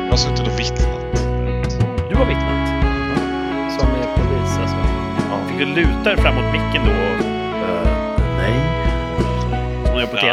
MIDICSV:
0, 0, Header, 1, 7, 480
1, 0, Start_track
1, 0, Key_signature, 4, "major"
1, 0, Tempo, 671892
1, 83, Time_signature, 6, 3, 24, 8
1, 7271, End_track
2, 0, Start_track
2, 0, Title_t, "String section"
2, 0, Program_c, 0, 48
2, 1537, Note_on_c, 0, 80, 64
2, 1539, Note_on_c, 0, 73, 64
2, 1539, Note_on_c, 0, 85, 78
2, 1541, Note_on_c, 0, 68, 70
2, 2966, Note_off_c, 0, 80, 0
2, 2968, Note_off_c, 0, 68, 0
2, 2978, Note_on_c, 0, 78, 65
2, 2982, Note_on_c, 0, 57, 74
2, 4396, Note_off_c, 0, 78, 0
2, 5815, Note_off_c, 0, 57, 0
2, 5816, Note_off_c, 0, 73, 0
2, 5817, Note_off_c, 0, 85, 0
2, 5848, Note_on_c, 0, 68, 65
2, 5848, Note_on_c, 0, 83, 77
2, 5850, Note_on_c, 0, 71, 68
2, 6553, Note_off_c, 0, 68, 0
2, 6565, Note_on_c, 0, 75, 62
2, 6568, Note_on_c, 0, 66, 68
2, 7268, Note_off_c, 0, 83, 0
2, 7269, Note_off_c, 0, 71, 0
2, 7271, Note_off_c, 0, 66, 0
2, 7271, Note_off_c, 0, 75, 0
2, 7271, End_track
3, 0, Start_track
3, 0, Title_t, "Tenor saxophone"
3, 0, Program_c, 1, 66
3, 0, Note_on_c, 1, 66, 89
3, 1043, Note_off_c, 1, 66, 0
3, 1539, Note_on_c, 1, 64, 91
3, 2021, Note_on_c, 1, 68, 102
3, 2032, Note_off_c, 1, 64, 0
3, 2262, Note_on_c, 1, 66, 89
3, 2273, Note_off_c, 1, 68, 0
3, 2511, Note_on_c, 1, 64, 89
3, 2522, Note_off_c, 1, 66, 0
3, 2745, Note_on_c, 1, 63, 80
3, 2756, Note_off_c, 1, 64, 0
3, 2995, Note_on_c, 1, 64, 83
3, 3005, Note_off_c, 1, 63, 0
3, 3941, Note_off_c, 1, 64, 0
3, 4429, Note_on_c, 1, 64, 93
3, 4907, Note_on_c, 1, 68, 98
3, 4918, Note_off_c, 1, 64, 0
3, 5146, Note_on_c, 1, 66, 104
3, 5156, Note_off_c, 1, 68, 0
3, 5373, Note_on_c, 1, 64, 92
3, 5384, Note_off_c, 1, 66, 0
3, 5607, Note_off_c, 1, 64, 0
3, 5611, Note_on_c, 1, 63, 91
3, 5849, Note_on_c, 1, 64, 100
3, 5860, Note_off_c, 1, 63, 0
3, 6801, Note_off_c, 1, 64, 0
3, 7271, End_track
4, 0, Start_track
4, 0, Title_t, "Clean electric guitar"
4, 0, Program_c, 2, 27
4, 0, Note_on_c, 2, 54, 49
4, 0, Note_on_c, 2, 57, 47
4, 0, Note_on_c, 2, 61, 53
4, 0, Note_on_c, 2, 68, 52
4, 81, Note_off_c, 2, 68, 0
4, 82, Note_on_c, 2, 47, 87
4, 87, Note_off_c, 2, 61, 0
4, 88, Note_off_c, 2, 54, 0
4, 89, Note_off_c, 2, 57, 0
4, 91, Note_on_c, 2, 52, 88
4, 92, Note_on_c, 2, 59, 84
4, 96, Note_on_c, 2, 64, 92
4, 100, Note_on_c, 2, 68, 80
4, 313, Note_off_c, 2, 68, 0
4, 322, Note_on_c, 2, 68, 58
4, 324, Note_off_c, 2, 47, 0
4, 325, Note_off_c, 2, 64, 0
4, 328, Note_off_c, 2, 52, 0
4, 329, Note_off_c, 2, 59, 0
4, 333, Note_on_c, 2, 64, 57
4, 346, Note_on_c, 2, 59, 49
4, 564, Note_off_c, 2, 68, 0
4, 566, Note_off_c, 2, 59, 0
4, 566, Note_on_c, 2, 52, 64
4, 570, Note_off_c, 2, 64, 0
4, 574, Note_on_c, 2, 59, 71
4, 583, Note_on_c, 2, 64, 66
4, 590, Note_on_c, 2, 68, 73
4, 801, Note_off_c, 2, 68, 0
4, 803, Note_off_c, 2, 59, 0
4, 803, Note_on_c, 2, 66, 71
4, 805, Note_off_c, 2, 64, 0
4, 807, Note_off_c, 2, 52, 0
4, 808, Note_on_c, 2, 63, 65
4, 812, Note_on_c, 2, 59, 63
4, 817, Note_on_c, 2, 47, 59
4, 817, Note_on_c, 2, 54, 61
4, 1032, Note_off_c, 2, 54, 0
4, 1039, Note_off_c, 2, 59, 0
4, 1041, Note_on_c, 2, 54, 69
4, 1046, Note_off_c, 2, 66, 0
4, 1048, Note_off_c, 2, 63, 0
4, 1048, Note_on_c, 2, 59, 69
4, 1053, Note_off_c, 2, 47, 0
4, 1056, Note_on_c, 2, 63, 80
4, 1064, Note_on_c, 2, 66, 80
4, 1270, Note_off_c, 2, 66, 0
4, 1279, Note_on_c, 2, 66, 62
4, 1283, Note_off_c, 2, 63, 0
4, 1286, Note_off_c, 2, 54, 0
4, 1289, Note_off_c, 2, 59, 0
4, 1292, Note_on_c, 2, 63, 51
4, 1306, Note_on_c, 2, 59, 49
4, 1525, Note_on_c, 2, 49, 72
4, 1526, Note_off_c, 2, 66, 0
4, 1532, Note_off_c, 2, 63, 0
4, 1533, Note_on_c, 2, 52, 78
4, 1535, Note_off_c, 2, 59, 0
4, 1538, Note_on_c, 2, 61, 85
4, 1539, Note_on_c, 2, 64, 80
4, 1543, Note_on_c, 2, 68, 82
4, 1756, Note_off_c, 2, 68, 0
4, 1764, Note_on_c, 2, 68, 43
4, 1767, Note_off_c, 2, 64, 0
4, 1769, Note_off_c, 2, 49, 0
4, 1773, Note_off_c, 2, 52, 0
4, 1776, Note_off_c, 2, 61, 0
4, 1776, Note_on_c, 2, 64, 43
4, 1787, Note_on_c, 2, 61, 44
4, 2004, Note_off_c, 2, 61, 0
4, 2005, Note_on_c, 2, 52, 60
4, 2010, Note_off_c, 2, 68, 0
4, 2011, Note_off_c, 2, 64, 0
4, 2012, Note_on_c, 2, 61, 64
4, 2019, Note_on_c, 2, 64, 58
4, 2031, Note_on_c, 2, 68, 68
4, 2242, Note_off_c, 2, 68, 0
4, 2246, Note_off_c, 2, 64, 0
4, 2251, Note_off_c, 2, 52, 0
4, 2251, Note_on_c, 2, 68, 68
4, 2254, Note_off_c, 2, 61, 0
4, 2255, Note_on_c, 2, 64, 64
4, 2262, Note_on_c, 2, 61, 56
4, 2263, Note_on_c, 2, 52, 59
4, 2265, Note_on_c, 2, 49, 53
4, 2483, Note_off_c, 2, 52, 0
4, 2492, Note_on_c, 2, 52, 68
4, 2493, Note_off_c, 2, 61, 0
4, 2494, Note_off_c, 2, 68, 0
4, 2496, Note_off_c, 2, 64, 0
4, 2501, Note_off_c, 2, 49, 0
4, 2502, Note_on_c, 2, 61, 63
4, 2508, Note_on_c, 2, 64, 74
4, 2518, Note_on_c, 2, 68, 72
4, 2723, Note_off_c, 2, 68, 0
4, 2731, Note_on_c, 2, 68, 52
4, 2735, Note_off_c, 2, 52, 0
4, 2740, Note_off_c, 2, 61, 0
4, 2743, Note_off_c, 2, 64, 0
4, 2755, Note_on_c, 2, 61, 48
4, 2970, Note_on_c, 2, 42, 70
4, 2974, Note_off_c, 2, 68, 0
4, 2977, Note_off_c, 2, 61, 0
4, 2978, Note_on_c, 2, 49, 79
4, 2982, Note_on_c, 2, 54, 76
4, 2984, Note_on_c, 2, 57, 84
4, 2985, Note_on_c, 2, 61, 89
4, 2989, Note_on_c, 2, 66, 94
4, 3200, Note_off_c, 2, 66, 0
4, 3208, Note_on_c, 2, 66, 50
4, 3211, Note_off_c, 2, 61, 0
4, 3214, Note_off_c, 2, 42, 0
4, 3217, Note_off_c, 2, 49, 0
4, 3219, Note_off_c, 2, 54, 0
4, 3219, Note_off_c, 2, 57, 0
4, 3220, Note_on_c, 2, 61, 51
4, 3228, Note_on_c, 2, 57, 41
4, 3232, Note_on_c, 2, 54, 41
4, 3434, Note_off_c, 2, 54, 0
4, 3442, Note_off_c, 2, 57, 0
4, 3442, Note_on_c, 2, 54, 56
4, 3451, Note_on_c, 2, 57, 71
4, 3452, Note_off_c, 2, 61, 0
4, 3452, Note_off_c, 2, 66, 0
4, 3460, Note_on_c, 2, 61, 66
4, 3467, Note_on_c, 2, 66, 65
4, 3673, Note_off_c, 2, 66, 0
4, 3677, Note_off_c, 2, 61, 0
4, 3678, Note_off_c, 2, 57, 0
4, 3681, Note_off_c, 2, 54, 0
4, 3681, Note_on_c, 2, 66, 67
4, 3685, Note_on_c, 2, 61, 76
4, 3687, Note_on_c, 2, 57, 64
4, 3690, Note_on_c, 2, 54, 65
4, 3692, Note_on_c, 2, 49, 68
4, 3695, Note_on_c, 2, 42, 55
4, 3915, Note_off_c, 2, 54, 0
4, 3923, Note_off_c, 2, 57, 0
4, 3923, Note_on_c, 2, 54, 75
4, 3926, Note_off_c, 2, 66, 0
4, 3928, Note_off_c, 2, 61, 0
4, 3931, Note_off_c, 2, 49, 0
4, 3931, Note_on_c, 2, 57, 77
4, 3933, Note_off_c, 2, 42, 0
4, 3936, Note_on_c, 2, 61, 86
4, 3945, Note_on_c, 2, 66, 83
4, 4148, Note_off_c, 2, 66, 0
4, 4157, Note_on_c, 2, 66, 69
4, 4160, Note_off_c, 2, 61, 0
4, 4166, Note_off_c, 2, 57, 0
4, 4167, Note_off_c, 2, 54, 0
4, 4168, Note_on_c, 2, 61, 57
4, 4175, Note_on_c, 2, 57, 57
4, 4181, Note_on_c, 2, 54, 50
4, 4399, Note_on_c, 2, 45, 80
4, 4400, Note_off_c, 2, 57, 0
4, 4403, Note_off_c, 2, 61, 0
4, 4403, Note_off_c, 2, 66, 0
4, 4404, Note_on_c, 2, 52, 80
4, 4406, Note_off_c, 2, 54, 0
4, 4409, Note_on_c, 2, 57, 82
4, 4411, Note_on_c, 2, 61, 86
4, 4416, Note_on_c, 2, 64, 79
4, 4419, Note_on_c, 2, 69, 91
4, 4633, Note_off_c, 2, 69, 0
4, 4641, Note_off_c, 2, 64, 0
4, 4641, Note_on_c, 2, 69, 52
4, 4644, Note_off_c, 2, 45, 0
4, 4646, Note_off_c, 2, 52, 0
4, 4649, Note_off_c, 2, 57, 0
4, 4650, Note_off_c, 2, 61, 0
4, 4650, Note_on_c, 2, 64, 52
4, 4659, Note_on_c, 2, 61, 48
4, 4666, Note_on_c, 2, 57, 40
4, 4873, Note_off_c, 2, 57, 0
4, 4882, Note_off_c, 2, 61, 0
4, 4882, Note_on_c, 2, 57, 62
4, 4884, Note_off_c, 2, 69, 0
4, 4888, Note_off_c, 2, 64, 0
4, 4891, Note_on_c, 2, 61, 57
4, 4900, Note_on_c, 2, 64, 65
4, 5122, Note_off_c, 2, 64, 0
4, 5124, Note_off_c, 2, 57, 0
4, 5126, Note_off_c, 2, 61, 0
4, 5126, Note_on_c, 2, 69, 66
4, 5130, Note_on_c, 2, 64, 62
4, 5135, Note_on_c, 2, 61, 61
4, 5137, Note_on_c, 2, 57, 66
4, 5141, Note_on_c, 2, 45, 57
4, 5141, Note_on_c, 2, 52, 57
4, 5349, Note_off_c, 2, 57, 0
4, 5357, Note_on_c, 2, 57, 67
4, 5360, Note_off_c, 2, 61, 0
4, 5364, Note_off_c, 2, 69, 0
4, 5367, Note_off_c, 2, 64, 0
4, 5369, Note_on_c, 2, 61, 68
4, 5372, Note_off_c, 2, 45, 0
4, 5372, Note_off_c, 2, 52, 0
4, 5375, Note_on_c, 2, 64, 76
4, 5381, Note_on_c, 2, 69, 70
4, 5591, Note_off_c, 2, 69, 0
4, 5599, Note_off_c, 2, 57, 0
4, 5600, Note_on_c, 2, 69, 53
4, 5605, Note_off_c, 2, 61, 0
4, 5608, Note_off_c, 2, 64, 0
4, 5613, Note_on_c, 2, 61, 52
4, 5622, Note_on_c, 2, 57, 44
4, 5839, Note_off_c, 2, 69, 0
4, 5840, Note_on_c, 2, 47, 82
4, 5842, Note_off_c, 2, 57, 0
4, 5844, Note_on_c, 2, 52, 74
4, 5846, Note_off_c, 2, 61, 0
4, 5848, Note_on_c, 2, 59, 82
4, 5852, Note_on_c, 2, 64, 85
4, 5858, Note_on_c, 2, 68, 83
4, 6071, Note_off_c, 2, 68, 0
4, 6079, Note_off_c, 2, 47, 0
4, 6079, Note_on_c, 2, 68, 54
4, 6081, Note_off_c, 2, 52, 0
4, 6083, Note_off_c, 2, 59, 0
4, 6085, Note_off_c, 2, 64, 0
4, 6092, Note_on_c, 2, 64, 46
4, 6103, Note_on_c, 2, 59, 40
4, 6318, Note_off_c, 2, 59, 0
4, 6318, Note_off_c, 2, 68, 0
4, 6318, Note_on_c, 2, 52, 56
4, 6325, Note_off_c, 2, 64, 0
4, 6326, Note_on_c, 2, 59, 55
4, 6333, Note_on_c, 2, 64, 67
4, 6340, Note_on_c, 2, 68, 58
4, 6550, Note_off_c, 2, 68, 0
4, 6553, Note_on_c, 2, 66, 79
4, 6556, Note_off_c, 2, 59, 0
4, 6557, Note_off_c, 2, 52, 0
4, 6565, Note_off_c, 2, 64, 0
4, 6565, Note_on_c, 2, 54, 68
4, 6565, Note_on_c, 2, 59, 73
4, 6570, Note_on_c, 2, 47, 51
4, 6783, Note_off_c, 2, 54, 0
4, 6792, Note_on_c, 2, 54, 66
4, 6793, Note_off_c, 2, 59, 0
4, 6795, Note_off_c, 2, 66, 0
4, 6802, Note_on_c, 2, 59, 72
4, 6804, Note_off_c, 2, 47, 0
4, 6811, Note_on_c, 2, 63, 79
4, 6819, Note_on_c, 2, 66, 70
4, 7023, Note_off_c, 2, 66, 0
4, 7032, Note_on_c, 2, 66, 63
4, 7035, Note_off_c, 2, 54, 0
4, 7036, Note_off_c, 2, 63, 0
4, 7040, Note_off_c, 2, 59, 0
4, 7045, Note_on_c, 2, 63, 61
4, 7055, Note_on_c, 2, 59, 46
4, 7271, Note_off_c, 2, 59, 0
4, 7271, Note_off_c, 2, 63, 0
4, 7271, Note_off_c, 2, 66, 0
4, 7271, End_track
5, 0, Start_track
5, 0, Title_t, "Grand piano"
5, 0, Program_c, 3, 0
5, 0, Control_c, 3, 64, 127
5, 0, Note_on_c, 3, 54, 53
5, 0, Note_on_c, 3, 61, 57
5, 73, Note_off_c, 3, 54, 0
5, 80, Note_off_c, 3, 61, 0
5, 90, Note_on_c, 3, 59, 74
5, 92, Control_c, 3, 64, 0
5, 211, Control_c, 3, 64, 127
5, 318, Note_off_c, 3, 59, 0
5, 328, Note_on_c, 3, 59, 55
5, 569, Note_off_c, 3, 59, 0
5, 580, Note_on_c, 3, 59, 52
5, 802, Note_off_c, 3, 59, 0
5, 813, Note_on_c, 3, 59, 64
5, 814, Control_c, 3, 64, 0
5, 950, Control_c, 3, 64, 127
5, 1038, Note_off_c, 3, 59, 0
5, 1048, Note_on_c, 3, 59, 45
5, 1283, Note_off_c, 3, 59, 0
5, 1294, Note_on_c, 3, 59, 58
5, 1526, Note_off_c, 3, 59, 0
5, 1537, Note_on_c, 3, 61, 67
5, 1541, Control_c, 3, 64, 0
5, 1679, Control_c, 3, 64, 127
5, 1769, Note_off_c, 3, 61, 0
5, 1779, Note_on_c, 3, 61, 60
5, 2003, Note_off_c, 3, 61, 0
5, 2014, Note_on_c, 3, 61, 48
5, 2248, Note_off_c, 3, 61, 0
5, 2259, Note_on_c, 3, 61, 51
5, 2490, Note_off_c, 3, 61, 0
5, 2501, Note_on_c, 3, 61, 47
5, 2733, Note_off_c, 3, 61, 0
5, 2744, Note_on_c, 3, 61, 48
5, 2974, Note_off_c, 3, 61, 0
5, 2986, Control_c, 3, 64, 0
5, 2987, Note_on_c, 3, 54, 69
5, 3100, Control_c, 3, 64, 127
5, 3220, Note_on_c, 3, 61, 57
5, 3453, Note_off_c, 3, 54, 0
5, 3463, Note_on_c, 3, 54, 50
5, 3687, Note_off_c, 3, 61, 0
5, 3698, Note_on_c, 3, 61, 66
5, 3933, Note_off_c, 3, 54, 0
5, 3944, Note_on_c, 3, 54, 52
5, 4164, Note_off_c, 3, 61, 0
5, 4174, Note_on_c, 3, 61, 57
5, 4402, Note_off_c, 3, 54, 0
5, 4405, Note_off_c, 3, 61, 0
5, 4410, Note_on_c, 3, 57, 78
5, 4420, Control_c, 3, 64, 0
5, 4553, Control_c, 3, 64, 127
5, 4640, Note_off_c, 3, 57, 0
5, 4650, Note_on_c, 3, 57, 63
5, 4874, Note_off_c, 3, 57, 0
5, 4885, Note_on_c, 3, 57, 54
5, 5118, Note_off_c, 3, 57, 0
5, 5129, Note_on_c, 3, 57, 55
5, 5368, Note_off_c, 3, 57, 0
5, 5379, Note_on_c, 3, 57, 47
5, 5592, Note_off_c, 3, 57, 0
5, 5603, Note_on_c, 3, 57, 55
5, 5834, Note_off_c, 3, 57, 0
5, 5845, Note_on_c, 3, 59, 76
5, 5849, Control_c, 3, 64, 0
5, 5961, Control_c, 3, 64, 127
5, 6073, Note_off_c, 3, 59, 0
5, 6083, Note_on_c, 3, 59, 52
5, 6315, Note_off_c, 3, 59, 0
5, 6326, Note_on_c, 3, 59, 50
5, 6554, Note_off_c, 3, 59, 0
5, 6564, Note_on_c, 3, 59, 69
5, 6567, Control_c, 3, 64, 0
5, 6706, Control_c, 3, 64, 127
5, 6795, Note_off_c, 3, 59, 0
5, 6805, Note_on_c, 3, 78, 69
5, 6806, Note_on_c, 3, 59, 49
5, 7025, Note_off_c, 3, 78, 0
5, 7030, Note_off_c, 3, 59, 0
5, 7037, Note_on_c, 3, 75, 69
5, 7040, Note_on_c, 3, 59, 47
5, 7262, Note_off_c, 3, 75, 0
5, 7271, Note_off_c, 3, 59, 0
5, 7271, End_track
6, 0, Start_track
6, 0, Title_t, "Fingered electric bass"
6, 0, Program_c, 4, 33
6, 87, Note_on_c, 4, 35, 102
6, 780, Note_off_c, 4, 35, 0
6, 808, Note_on_c, 4, 35, 99
6, 1261, Note_off_c, 4, 35, 0
6, 1532, Note_on_c, 4, 37, 88
6, 2978, Note_on_c, 4, 30, 91
6, 2988, Note_off_c, 4, 37, 0
6, 4382, Note_off_c, 4, 30, 0
6, 4412, Note_on_c, 4, 33, 93
6, 5813, Note_off_c, 4, 33, 0
6, 5845, Note_on_c, 4, 35, 101
6, 6531, Note_off_c, 4, 35, 0
6, 6558, Note_on_c, 4, 35, 105
6, 7010, Note_off_c, 4, 35, 0
6, 7271, End_track
7, 0, Start_track
7, 0, Title_t, "Drums"
7, 86, Note_on_c, 9, 36, 106
7, 87, Note_on_c, 9, 51, 66
7, 157, Note_off_c, 9, 36, 0
7, 158, Note_off_c, 9, 51, 0
7, 329, Note_on_c, 9, 51, 39
7, 401, Note_off_c, 9, 51, 0
7, 568, Note_on_c, 9, 36, 82
7, 573, Note_on_c, 9, 51, 48
7, 585, Note_on_c, 9, 38, 38
7, 640, Note_off_c, 9, 36, 0
7, 644, Note_off_c, 9, 51, 0
7, 657, Note_off_c, 9, 38, 0
7, 824, Note_on_c, 9, 38, 60
7, 896, Note_off_c, 9, 38, 0
7, 1171, Note_on_c, 9, 47, 77
7, 1242, Note_off_c, 9, 47, 0
7, 1287, Note_on_c, 9, 45, 101
7, 1359, Note_off_c, 9, 45, 0
7, 1411, Note_on_c, 9, 43, 87
7, 1483, Note_off_c, 9, 43, 0
7, 1531, Note_on_c, 9, 36, 103
7, 1531, Note_on_c, 9, 51, 54
7, 1603, Note_off_c, 9, 36, 0
7, 1603, Note_off_c, 9, 51, 0
7, 1771, Note_on_c, 9, 51, 42
7, 1842, Note_off_c, 9, 51, 0
7, 2014, Note_on_c, 9, 36, 81
7, 2015, Note_on_c, 9, 51, 45
7, 2085, Note_off_c, 9, 36, 0
7, 2086, Note_off_c, 9, 51, 0
7, 2245, Note_on_c, 9, 51, 74
7, 2262, Note_on_c, 9, 38, 111
7, 2316, Note_off_c, 9, 51, 0
7, 2333, Note_off_c, 9, 38, 0
7, 2490, Note_on_c, 9, 51, 37
7, 2561, Note_off_c, 9, 51, 0
7, 2732, Note_on_c, 9, 51, 37
7, 2737, Note_on_c, 9, 36, 93
7, 2804, Note_off_c, 9, 51, 0
7, 2808, Note_off_c, 9, 36, 0
7, 2973, Note_on_c, 9, 51, 67
7, 2977, Note_on_c, 9, 36, 123
7, 3044, Note_off_c, 9, 51, 0
7, 3048, Note_off_c, 9, 36, 0
7, 3219, Note_on_c, 9, 51, 47
7, 3290, Note_off_c, 9, 51, 0
7, 3456, Note_on_c, 9, 51, 43
7, 3457, Note_on_c, 9, 36, 88
7, 3469, Note_on_c, 9, 38, 31
7, 3528, Note_off_c, 9, 36, 0
7, 3528, Note_off_c, 9, 51, 0
7, 3541, Note_off_c, 9, 38, 0
7, 3690, Note_on_c, 9, 51, 68
7, 3708, Note_on_c, 9, 38, 117
7, 3762, Note_off_c, 9, 51, 0
7, 3779, Note_off_c, 9, 38, 0
7, 3931, Note_on_c, 9, 51, 39
7, 4002, Note_off_c, 9, 51, 0
7, 4168, Note_on_c, 9, 51, 38
7, 4174, Note_on_c, 9, 36, 101
7, 4239, Note_off_c, 9, 51, 0
7, 4245, Note_off_c, 9, 36, 0
7, 4414, Note_on_c, 9, 36, 110
7, 4417, Note_on_c, 9, 51, 60
7, 4485, Note_off_c, 9, 36, 0
7, 4488, Note_off_c, 9, 51, 0
7, 4657, Note_on_c, 9, 51, 47
7, 4728, Note_off_c, 9, 51, 0
7, 4892, Note_on_c, 9, 36, 77
7, 4896, Note_on_c, 9, 51, 45
7, 4963, Note_off_c, 9, 36, 0
7, 4967, Note_off_c, 9, 51, 0
7, 5128, Note_on_c, 9, 51, 75
7, 5145, Note_on_c, 9, 38, 106
7, 5199, Note_off_c, 9, 51, 0
7, 5216, Note_off_c, 9, 38, 0
7, 5373, Note_on_c, 9, 51, 36
7, 5445, Note_off_c, 9, 51, 0
7, 5603, Note_on_c, 9, 51, 38
7, 5608, Note_on_c, 9, 36, 94
7, 5674, Note_off_c, 9, 51, 0
7, 5679, Note_off_c, 9, 36, 0
7, 5845, Note_on_c, 9, 36, 117
7, 5846, Note_on_c, 9, 51, 61
7, 5916, Note_off_c, 9, 36, 0
7, 5917, Note_off_c, 9, 51, 0
7, 6090, Note_on_c, 9, 51, 48
7, 6161, Note_off_c, 9, 51, 0
7, 6324, Note_on_c, 9, 36, 83
7, 6329, Note_on_c, 9, 51, 48
7, 6342, Note_on_c, 9, 38, 34
7, 6395, Note_off_c, 9, 36, 0
7, 6400, Note_off_c, 9, 51, 0
7, 6413, Note_off_c, 9, 38, 0
7, 6557, Note_on_c, 9, 51, 76
7, 6574, Note_on_c, 9, 38, 112
7, 6628, Note_off_c, 9, 51, 0
7, 6646, Note_off_c, 9, 38, 0
7, 6801, Note_on_c, 9, 51, 40
7, 6873, Note_off_c, 9, 51, 0
7, 7036, Note_on_c, 9, 51, 38
7, 7041, Note_on_c, 9, 36, 86
7, 7107, Note_off_c, 9, 51, 0
7, 7112, Note_off_c, 9, 36, 0
7, 7271, End_track
0, 0, End_of_file